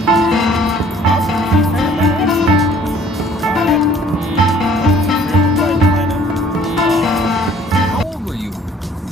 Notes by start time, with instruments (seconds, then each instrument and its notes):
Already playing: tanpura A2 E3 A3
0.07 sitar E4, tabla na
0.31 sitar A3, tanpura A3
0.55 tabla te
0.67 tabla te
0.78 sitar A4, tabla ke
0.92 tabla te
0.96 tanpura A2
1.05 sitar B3, tabla na, tabla ge
1.29 sitar A3
1.52 sitar D4, tabla tin, tabla ge
1.60 tanpura E3
1.78 sitar B3
1.99 sitar D4, tabla na, tabla ge
2.18 tanpura A3, sitar F#4
2.24 sitar E4, tabla te
2.47 sitar D4, tabla na, tabla ge
2.72 sitar A4
2.83 tanpura A3
2.95 tabla te
3.07 tabla te
3.19 sitar A4, tabla ke
3.31 tabla te
3.43 tanpura A2, sitar A4, tabla na
3.55 sitar E4
3.67 sitar D4
3.90 tabla te
4.03 tabla te
4.07 tanpura E3
4.14 tabla ke
4.26 tabla te
4.37 sitar B3, tabla na, tabla ge
4.60 sitar A3
4.69 tanpura A3
4.84 sitar D4, tabla tin, tabla ge
5.09 sitar B3
5.30 tanpura A3, sitar D4, tabla na, tabla ge
5.57 sitar E4
5.80 sitar D4, tabla na, tabla ge
5.93 tanpura A2
6.30 sitar A4, tabla te
6.43 tabla te
6.54 tanpura E3, sitar A4, tabla ke
6.66 tabla te
6.77 sitar E4, tabla na
7.03 sitar A3
7.15 tanpura A3
7.25 sitar A4, tabla te
7.36 tabla te
7.48 tabla ke
7.60 tabla te
7.72 sitar B3, tabla na, tabla ge
7.77 tanpura A3
7.96 tabla ge